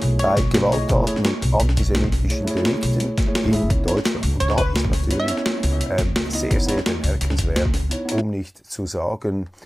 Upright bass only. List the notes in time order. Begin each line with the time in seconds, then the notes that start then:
0.02 B1
0.37 B1
0.90 B1
1.42 B1
1.60 B1
2.83 B1
3.44 E2
3.53 E2
3.62 F#1
3.70 C#2
4.23 C#2
4.40 C#2
5.63 C#2
5.98 C#2
6.51 C#2
7.03 C#2
7.21 C#2